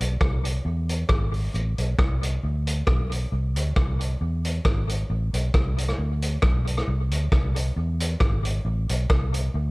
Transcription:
0.01 fingered electric bass B1, closed hi-hat
0.21 fingered electric bass C2, kick, cross-stick
0.45 closed hi-hat
0.65 fingered electric bass E2
0.89 closed hi-hat
1.09 fingered electric bass G#1, kick, cross-stick
1.34 open hi-hat
1.54 fingered electric bass A1, hi-hat pedal
1.78 fingered electric bass B1, closed hi-hat
1.98 fingered electric bass C2, kick, cross-stick
2.23 closed hi-hat
2.43 fingered electric bass D2
2.67 closed hi-hat
2.87 fingered electric bass B1, kick, cross-stick
3.12 closed hi-hat
3.32 fingered electric bass C2
3.56 fingered electric bass D2, closed hi-hat
3.76 fingered electric bass C2, kick, cross-stick
4.01 closed hi-hat
4.21 fingered electric bass E2
4.45 closed hi-hat
4.65 fingered electric bass G#1, kick, cross-stick
4.89 closed hi-hat
5.10 fingered electric bass A1
5.33 fingered electric bass B1, closed hi-hat
5.54 fingered electric bass C2, kick, cross-stick
5.78 closed hi-hat
5.88 cross-stick
5.98 fingered electric bass D2
6.22 closed hi-hat
6.42 fingered electric bass B1, kick, cross-stick
6.67 closed hi-hat
6.77 cross-stick
6.88 fingered electric bass C2
7.11 fingered electric bass D2, closed hi-hat
7.32 fingered electric bass C2, kick, cross-stick
7.56 closed hi-hat
7.76 fingered electric bass E2
8.00 closed hi-hat
8.20 fingered electric bass G#1, kick, cross-stick
8.45 closed hi-hat
8.65 fingered electric bass A1
8.89 fingered electric bass B1, closed hi-hat
9.10 fingered electric bass C2, kick, cross-stick
9.34 closed hi-hat
9.54 fingered electric bass D2

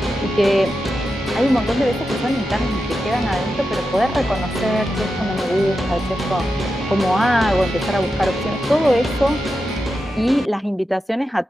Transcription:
Already playing: lead electric guitar G#4
0.02 picked electric bass F1, distorted electric guitar C#3 G#3 C#4, snare, tambourine, crash
0.14 tambourine
0.23 picked electric bass F1, distorted electric guitar C#3 G#3 C#4, lead electric guitar C#5
0.44 picked electric bass F1, distorted electric guitar C#3 G#3 C#4, snare, tambourine, crash
0.64 picked electric bass F1, distorted electric guitar C#3 G#3 C#4, tambourine
0.85 picked electric bass F1, distorted electric guitar C#3 G#3 C#4, lead electric guitar E5, kick, snare, crash
1.06 picked electric bass F1, distorted electric guitar C#3 G#3 C#4, tambourine
1.26 picked electric bass F1, distorted electric guitar C#3 G#3 C#4, snare, tambourine, crash
1.38 tambourine
1.47 picked electric bass F1, distorted electric guitar C#3 G#3 C#4, tambourine
1.58 kick
1.67 picked electric bass F1, distorted electric guitar C#3 G#3 C#4, lead electric guitar F5, kick, snare, tambourine, crash
1.87 picked electric bass F1, distorted electric guitar C#3 G#3 C#4, tambourine
1.97 tambourine
2.08 picked electric bass D2, distorted electric guitar C#3 G#3 C#4, lead electric guitar F5, snare, tambourine, crash
2.28 picked electric bass F1, distorted electric guitar C#3 G#3 C#4, tambourine
2.40 tambourine
2.50 picked electric bass D2, distorted electric guitar C#3 G#3 C#4, lead electric guitar C#5, kick, snare, tambourine, crash
2.59 tambourine
2.71 picked electric bass F1, distorted electric guitar C#3 G#3 C#4, tambourine
2.81 tambourine
2.91 picked electric bass F1, distorted electric guitar C#3 G#3 C#4, snare, tambourine, crash
3.11 picked electric bass G#1, distorted electric guitar C#3 G#3 C#4, lead electric guitar A4, tambourine
3.22 kick
3.32 picked electric bass F#1, distorted electric guitar F#2 C#3 F#3, kick, snare, tambourine, crash
3.42 tambourine
3.52 picked electric bass F#1, distorted electric guitar F#2 C#3 F#3, lead electric guitar C#5
3.73 picked electric bass F#1, distorted electric guitar F#2 C#3 F#3, snare, tambourine, crash
3.94 picked electric bass F#1, distorted electric guitar F#2 C#3 F#3, tambourine
4.14 picked electric bass F#1, distorted electric guitar F#2 C#3 F#3, lead electric guitar E5, kick, snare, crash
4.34 picked electric bass F#1, distorted electric guitar F#2 C#3 F#3, tambourine
4.54 picked electric bass F#1, distorted electric guitar F#2 C#3 F#3, snare, tambourine, crash
4.66 tambourine
4.70 lead electric guitar D5
4.75 picked electric bass F#1, distorted electric guitar F#2 C#3 F#3, tambourine
4.87 kick, tambourine
4.95 picked electric bass F#1, distorted electric guitar F#2 C#3 F#3, lead electric guitar F#5, kick, snare, tambourine, crash
5.07 tambourine
5.16 picked electric bass F#1, distorted electric guitar F#2 C#3 F#3
5.37 picked electric bass F2, distorted electric guitar F#2 C#3 F#3, lead electric guitar F#5, snare, tambourine, crash
5.57 picked electric bass F#1, distorted electric guitar F#2 C#3 F#3, tambourine
5.78 picked electric bass F1, distorted electric guitar F#2 C#3 F#3, lead electric guitar C#5, kick, snare, crash
5.99 picked electric bass F#1, distorted electric guitar F#2 C#3 F#3, tambourine
6.18 picked electric bass F#1, distorted electric guitar F#2 C#3 F#3, snare, tambourine, crash
6.30 tambourine
6.39 picked electric bass F1, distorted electric guitar C#3 G#3 C#4, lead electric guitar G#4, kick, tambourine
6.51 tambourine
6.59 picked electric bass F1, distorted electric guitar C#3 G#3 C#4, snare, tambourine, crash
6.70 tambourine
6.79 picked electric bass F1, distorted electric guitar C#3 G#3 C#4, lead electric guitar C#5
6.98 picked electric bass F1, distorted electric guitar C#3 G#3 C#4, snare, tambourine, crash
7.19 picked electric bass F1, distorted electric guitar C#3 G#3 C#4, tambourine
7.40 picked electric bass F1, distorted electric guitar C#3 G#3 C#4, lead electric guitar E5, kick, snare, crash
7.60 picked electric bass F1, distorted electric guitar C#3 G#3 C#4, tambourine
7.81 picked electric bass F1, distorted electric guitar C#3 G#3 C#4, lead electric guitar F5, snare, tambourine, crash
8.01 picked electric bass F1, distorted electric guitar C#3 G#3 C#4, tambourine
8.12 kick, tambourine
8.22 picked electric bass F1, distorted electric guitar C#3 G#3 C#4, lead electric guitar C#5, kick, snare, tambourine, crash
8.33 tambourine
8.43 picked electric bass F1, distorted electric guitar C#3 G#3 C#4, tambourine
8.54 tambourine
8.62 picked electric bass D2, distorted electric guitar C#3 G#3 C#4, snare, tambourine, crash
8.72 lead electric guitar B4
8.83 picked electric bass F1, distorted electric guitar C#3 G#3 C#4, lead electric guitar F5, tambourine
8.96 tambourine
9.03 picked electric bass D2, distorted electric guitar C#3 G#3 C#4, kick, snare, tambourine, crash
9.25 picked electric bass F1, distorted electric guitar C#3 G#3 C#4, tambourine
9.44 picked electric bass F1, distorted electric guitar C#3 G#3 C#4, snare, tambourine, crash
9.65 picked electric bass F1, distorted electric guitar C#3 G#3 C#4, tambourine
9.76 kick
9.86 picked electric bass F#1, distorted electric guitar F#2, lead electric guitar A4 F#5, kick, snare, open hi-hat
9.97 picked electric bass F#1, distorted electric guitar F#2
10.07 lead electric guitar A4 F#5
10.18 muted picked electric bass stroke, muted distorted electric guitar stroke
10.27 lead electric guitar A4 F#5, snare, open hi-hat
10.38 muted picked electric bass stroke, muted distorted electric guitar stroke

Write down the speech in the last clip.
y que hay un montón de veces que son internas y que quedan adentro, pero poder reconocer, che, esto no me gusta, che, esto, ¿cómo hago? Empezar a buscar opciones, todo eso y las invitaciones